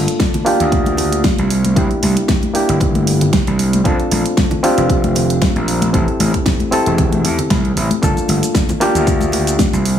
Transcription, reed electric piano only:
0, 0, Header, 1, 2, 480
1, 0, Start_track
1, 0, Tempo, 521739
1, 1624, Time_signature, 4, 2, 24, 8
1, 9187, End_track
2, 0, Start_track
2, 0, Title_t, "Reed electric piano"
2, 0, Program_c, 0, 4
2, 0, Note_on_c, 0, 58, 76
2, 0, Note_on_c, 0, 62, 66
2, 0, Note_on_c, 0, 65, 72
2, 0, Note_on_c, 0, 69, 82
2, 392, Note_off_c, 0, 58, 0
2, 395, Note_off_c, 0, 62, 0
2, 398, Note_off_c, 0, 65, 0
2, 401, Note_off_c, 0, 69, 0
2, 413, Note_on_c, 0, 58, 93
2, 419, Note_on_c, 0, 62, 85
2, 425, Note_on_c, 0, 65, 89
2, 431, Note_on_c, 0, 67, 104
2, 1365, Note_off_c, 0, 58, 0
2, 1368, Note_off_c, 0, 62, 0
2, 1371, Note_off_c, 0, 65, 0
2, 1374, Note_off_c, 0, 67, 0
2, 1617, Note_on_c, 0, 58, 69
2, 1621, Note_on_c, 0, 62, 64
2, 1627, Note_on_c, 0, 64, 63
2, 1634, Note_on_c, 0, 67, 79
2, 2314, Note_off_c, 0, 58, 0
2, 2316, Note_off_c, 0, 62, 0
2, 2319, Note_off_c, 0, 64, 0
2, 2322, Note_off_c, 0, 67, 0
2, 2332, Note_on_c, 0, 58, 79
2, 2338, Note_on_c, 0, 62, 69
2, 2344, Note_on_c, 0, 64, 68
2, 2351, Note_on_c, 0, 67, 85
2, 3511, Note_off_c, 0, 58, 0
2, 3514, Note_off_c, 0, 62, 0
2, 3518, Note_off_c, 0, 64, 0
2, 3521, Note_off_c, 0, 67, 0
2, 3535, Note_on_c, 0, 60, 75
2, 3540, Note_on_c, 0, 62, 70
2, 3547, Note_on_c, 0, 65, 71
2, 3553, Note_on_c, 0, 69, 82
2, 4233, Note_off_c, 0, 60, 0
2, 4236, Note_off_c, 0, 62, 0
2, 4239, Note_off_c, 0, 65, 0
2, 4242, Note_off_c, 0, 69, 0
2, 4257, Note_on_c, 0, 60, 98
2, 4263, Note_on_c, 0, 62, 89
2, 4269, Note_on_c, 0, 65, 90
2, 4275, Note_on_c, 0, 67, 102
2, 5434, Note_off_c, 0, 60, 0
2, 5437, Note_off_c, 0, 62, 0
2, 5440, Note_off_c, 0, 65, 0
2, 5443, Note_off_c, 0, 67, 0
2, 5456, Note_on_c, 0, 60, 69
2, 5463, Note_on_c, 0, 64, 65
2, 5469, Note_on_c, 0, 67, 64
2, 5475, Note_on_c, 0, 69, 75
2, 6153, Note_off_c, 0, 60, 0
2, 6157, Note_off_c, 0, 64, 0
2, 6160, Note_off_c, 0, 67, 0
2, 6163, Note_off_c, 0, 69, 0
2, 6176, Note_on_c, 0, 60, 78
2, 6181, Note_on_c, 0, 64, 71
2, 6187, Note_on_c, 0, 67, 71
2, 6194, Note_on_c, 0, 69, 86
2, 7353, Note_off_c, 0, 60, 0
2, 7356, Note_off_c, 0, 64, 0
2, 7359, Note_off_c, 0, 67, 0
2, 7362, Note_off_c, 0, 69, 0
2, 7377, Note_on_c, 0, 58, 77
2, 7383, Note_on_c, 0, 62, 67
2, 7390, Note_on_c, 0, 65, 66
2, 7396, Note_on_c, 0, 69, 85
2, 8074, Note_off_c, 0, 58, 0
2, 8077, Note_off_c, 0, 62, 0
2, 8081, Note_off_c, 0, 65, 0
2, 8084, Note_off_c, 0, 69, 0
2, 8098, Note_on_c, 0, 58, 94
2, 8104, Note_on_c, 0, 62, 85
2, 8109, Note_on_c, 0, 65, 91
2, 8116, Note_on_c, 0, 67, 105
2, 9048, Note_off_c, 0, 58, 0
2, 9051, Note_off_c, 0, 62, 0
2, 9053, Note_off_c, 0, 65, 0
2, 9057, Note_off_c, 0, 67, 0
2, 9187, End_track
0, 0, End_of_file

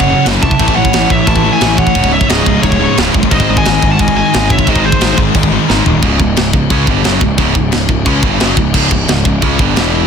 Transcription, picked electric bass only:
0, 0, Header, 1, 2, 480
1, 0, Start_track
1, 0, Key_signature, 4, "minor"
1, 0, Tempo, 339559
1, 844, Time_signature, 4, 2, 24, 8
1, 14228, End_track
2, 0, Start_track
2, 0, Title_t, "Picked electric bass"
2, 0, Program_c, 0, 34
2, 0, Note_on_c, 0, 30, 98
2, 182, Note_off_c, 0, 30, 0
2, 368, Note_on_c, 0, 30, 91
2, 516, Note_off_c, 0, 30, 0
2, 607, Note_on_c, 0, 36, 89
2, 756, Note_off_c, 0, 36, 0
2, 841, Note_on_c, 0, 33, 90
2, 992, Note_off_c, 0, 33, 0
2, 1085, Note_on_c, 0, 33, 92
2, 1235, Note_off_c, 0, 33, 0
2, 1325, Note_on_c, 0, 33, 87
2, 1475, Note_off_c, 0, 33, 0
2, 1560, Note_on_c, 0, 33, 87
2, 1711, Note_off_c, 0, 33, 0
2, 1801, Note_on_c, 0, 33, 104
2, 2103, Note_off_c, 0, 33, 0
2, 2278, Note_on_c, 0, 33, 90
2, 2580, Note_off_c, 0, 33, 0
2, 2758, Note_on_c, 0, 25, 95
2, 3061, Note_off_c, 0, 25, 0
2, 3247, Note_on_c, 0, 25, 94
2, 3397, Note_off_c, 0, 25, 0
2, 3485, Note_on_c, 0, 25, 91
2, 3635, Note_off_c, 0, 25, 0
2, 3727, Note_on_c, 0, 25, 99
2, 4026, Note_off_c, 0, 25, 0
2, 4207, Note_on_c, 0, 25, 100
2, 4357, Note_off_c, 0, 25, 0
2, 4445, Note_on_c, 0, 30, 90
2, 4595, Note_off_c, 0, 30, 0
2, 4690, Note_on_c, 0, 32, 99
2, 4839, Note_off_c, 0, 32, 0
2, 4933, Note_on_c, 0, 32, 97
2, 5080, Note_off_c, 0, 32, 0
2, 5177, Note_on_c, 0, 32, 106
2, 5323, Note_off_c, 0, 32, 0
2, 5408, Note_on_c, 0, 32, 93
2, 5557, Note_off_c, 0, 32, 0
2, 5647, Note_on_c, 0, 32, 99
2, 5946, Note_off_c, 0, 32, 0
2, 6142, Note_on_c, 0, 32, 89
2, 6436, Note_off_c, 0, 32, 0
2, 6605, Note_on_c, 0, 32, 102
2, 6904, Note_off_c, 0, 32, 0
2, 7091, Note_on_c, 0, 32, 98
2, 7239, Note_off_c, 0, 32, 0
2, 7321, Note_on_c, 0, 32, 87
2, 7472, Note_off_c, 0, 32, 0
2, 7563, Note_on_c, 0, 32, 97
2, 7863, Note_off_c, 0, 32, 0
2, 8050, Note_on_c, 0, 32, 89
2, 8198, Note_off_c, 0, 32, 0
2, 8290, Note_on_c, 0, 27, 89
2, 8438, Note_off_c, 0, 27, 0
2, 8519, Note_on_c, 0, 25, 97
2, 8744, Note_off_c, 0, 25, 0
2, 8762, Note_on_c, 0, 25, 88
2, 8986, Note_off_c, 0, 25, 0
2, 9007, Note_on_c, 0, 25, 79
2, 9228, Note_off_c, 0, 25, 0
2, 9234, Note_on_c, 0, 25, 76
2, 9461, Note_off_c, 0, 25, 0
2, 9480, Note_on_c, 0, 37, 102
2, 9704, Note_off_c, 0, 37, 0
2, 9720, Note_on_c, 0, 31, 92
2, 9945, Note_off_c, 0, 31, 0
2, 9965, Note_on_c, 0, 30, 95
2, 10187, Note_off_c, 0, 30, 0
2, 10196, Note_on_c, 0, 25, 81
2, 10422, Note_off_c, 0, 25, 0
2, 10436, Note_on_c, 0, 25, 101
2, 10662, Note_off_c, 0, 25, 0
2, 10675, Note_on_c, 0, 25, 78
2, 10902, Note_off_c, 0, 25, 0
2, 10935, Note_on_c, 0, 25, 82
2, 11145, Note_off_c, 0, 25, 0
2, 11153, Note_on_c, 0, 25, 77
2, 11381, Note_off_c, 0, 25, 0
2, 11393, Note_on_c, 0, 37, 104
2, 11621, Note_off_c, 0, 37, 0
2, 11638, Note_on_c, 0, 31, 100
2, 11863, Note_off_c, 0, 31, 0
2, 11885, Note_on_c, 0, 30, 98
2, 12107, Note_off_c, 0, 30, 0
2, 12120, Note_on_c, 0, 25, 83
2, 12344, Note_off_c, 0, 25, 0
2, 12357, Note_on_c, 0, 25, 87
2, 12583, Note_off_c, 0, 25, 0
2, 12595, Note_on_c, 0, 25, 84
2, 12822, Note_off_c, 0, 25, 0
2, 12835, Note_on_c, 0, 25, 78
2, 13062, Note_off_c, 0, 25, 0
2, 13079, Note_on_c, 0, 25, 80
2, 13304, Note_off_c, 0, 25, 0
2, 13322, Note_on_c, 0, 37, 98
2, 13545, Note_off_c, 0, 37, 0
2, 13563, Note_on_c, 0, 31, 96
2, 13786, Note_off_c, 0, 31, 0
2, 13806, Note_on_c, 0, 28, 94
2, 14228, Note_off_c, 0, 28, 0
2, 14228, End_track
0, 0, End_of_file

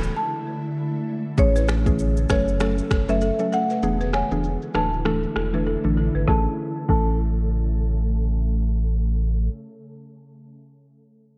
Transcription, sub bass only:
0, 0, Header, 1, 2, 480
1, 0, Start_track
1, 0, Key_signature, 3, "major"
1, 0, Tempo, 612245
1, 1080, Time_signature, 4, 2, 24, 8
1, 8920, End_track
2, 0, Start_track
2, 0, Title_t, "Sub bass"
2, 0, Program_c, 0, 38
2, 0, Note_on_c, 0, 26, 98
2, 81, Note_off_c, 0, 26, 0
2, 1080, Note_on_c, 0, 33, 106
2, 1769, Note_off_c, 0, 33, 0
2, 1802, Note_on_c, 0, 30, 105
2, 2200, Note_off_c, 0, 30, 0
2, 2280, Note_on_c, 0, 30, 99
2, 2596, Note_off_c, 0, 30, 0
2, 3000, Note_on_c, 0, 28, 105
2, 3316, Note_off_c, 0, 28, 0
2, 3380, Note_on_c, 0, 28, 91
2, 3580, Note_off_c, 0, 28, 0
2, 3721, Note_on_c, 0, 26, 96
2, 4120, Note_off_c, 0, 26, 0
2, 4200, Note_on_c, 0, 28, 92
2, 4516, Note_off_c, 0, 28, 0
2, 4581, Note_on_c, 0, 33, 88
2, 4780, Note_off_c, 0, 33, 0
2, 4820, Note_on_c, 0, 32, 86
2, 4904, Note_off_c, 0, 32, 0
2, 4921, Note_on_c, 0, 33, 96
2, 5069, Note_off_c, 0, 33, 0
2, 5401, Note_on_c, 0, 33, 95
2, 7437, Note_off_c, 0, 33, 0
2, 8920, End_track
0, 0, End_of_file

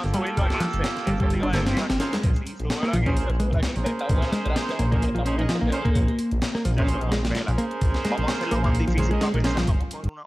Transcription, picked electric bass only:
0, 0, Header, 1, 2, 480
1, 0, Start_track
1, 0, Tempo, 465116
1, 388, Time_signature, 4, 2, 24, 8
1, 10414, End_track
2, 0, Start_track
2, 0, Title_t, "Picked electric bass"
2, 0, Program_c, 0, 34
2, 145, Note_on_c, 0, 55, 72
2, 202, Note_off_c, 0, 55, 0
2, 620, Note_on_c, 0, 53, 88
2, 679, Note_off_c, 0, 53, 0
2, 1102, Note_on_c, 0, 55, 74
2, 1160, Note_off_c, 0, 55, 0
2, 1234, Note_on_c, 0, 55, 71
2, 1464, Note_off_c, 0, 55, 0
2, 1475, Note_on_c, 0, 62, 96
2, 1522, Note_off_c, 0, 62, 0
2, 1585, Note_on_c, 0, 58, 69
2, 1710, Note_off_c, 0, 58, 0
2, 1716, Note_on_c, 0, 60, 95
2, 1816, Note_off_c, 0, 60, 0
2, 1822, Note_on_c, 0, 55, 74
2, 1880, Note_off_c, 0, 55, 0
2, 1955, Note_on_c, 0, 60, 77
2, 2054, Note_off_c, 0, 60, 0
2, 2061, Note_on_c, 0, 61, 68
2, 2156, Note_off_c, 0, 61, 0
2, 2193, Note_on_c, 0, 56, 71
2, 2271, Note_off_c, 0, 56, 0
2, 2917, Note_on_c, 0, 58, 75
2, 2993, Note_off_c, 0, 58, 0
2, 3025, Note_on_c, 0, 53, 97
2, 3081, Note_off_c, 0, 53, 0
2, 3160, Note_on_c, 0, 61, 74
2, 3262, Note_off_c, 0, 61, 0
2, 3505, Note_on_c, 0, 56, 93
2, 3561, Note_off_c, 0, 56, 0
2, 3984, Note_on_c, 0, 58, 72
2, 4041, Note_off_c, 0, 58, 0
2, 4460, Note_on_c, 0, 56, 96
2, 4519, Note_off_c, 0, 56, 0
2, 4943, Note_on_c, 0, 58, 70
2, 5001, Note_off_c, 0, 58, 0
2, 5074, Note_on_c, 0, 58, 78
2, 5304, Note_off_c, 0, 58, 0
2, 5311, Note_on_c, 0, 53, 97
2, 5360, Note_off_c, 0, 53, 0
2, 5421, Note_on_c, 0, 61, 68
2, 5544, Note_off_c, 0, 61, 0
2, 5552, Note_on_c, 0, 63, 68
2, 5601, Note_off_c, 0, 63, 0
2, 5662, Note_on_c, 0, 53, 79
2, 5757, Note_off_c, 0, 53, 0
2, 5792, Note_on_c, 0, 58, 98
2, 5870, Note_off_c, 0, 58, 0
2, 5901, Note_on_c, 0, 61, 71
2, 5959, Note_off_c, 0, 61, 0
2, 6036, Note_on_c, 0, 58, 71
2, 6505, Note_off_c, 0, 58, 0
2, 6756, Note_on_c, 0, 58, 74
2, 6832, Note_off_c, 0, 58, 0
2, 6862, Note_on_c, 0, 53, 93
2, 6920, Note_off_c, 0, 53, 0
2, 6996, Note_on_c, 0, 61, 72
2, 7100, Note_off_c, 0, 61, 0
2, 7342, Note_on_c, 0, 56, 93
2, 7400, Note_off_c, 0, 56, 0
2, 7823, Note_on_c, 0, 58, 78
2, 7881, Note_off_c, 0, 58, 0
2, 8305, Note_on_c, 0, 56, 95
2, 8361, Note_off_c, 0, 56, 0
2, 8786, Note_on_c, 0, 58, 74
2, 8842, Note_off_c, 0, 58, 0
2, 8916, Note_on_c, 0, 58, 72
2, 9145, Note_off_c, 0, 58, 0
2, 9158, Note_on_c, 0, 53, 94
2, 9204, Note_off_c, 0, 53, 0
2, 9264, Note_on_c, 0, 56, 73
2, 9321, Note_off_c, 0, 56, 0
2, 9398, Note_on_c, 0, 56, 94
2, 9473, Note_off_c, 0, 56, 0
2, 9508, Note_on_c, 0, 56, 81
2, 9634, Note_off_c, 0, 56, 0
2, 9641, Note_on_c, 0, 58, 72
2, 9685, Note_off_c, 0, 58, 0
2, 9750, Note_on_c, 0, 61, 98
2, 9804, Note_off_c, 0, 61, 0
2, 9880, Note_on_c, 0, 53, 94
2, 9977, Note_off_c, 0, 53, 0
2, 10414, End_track
0, 0, End_of_file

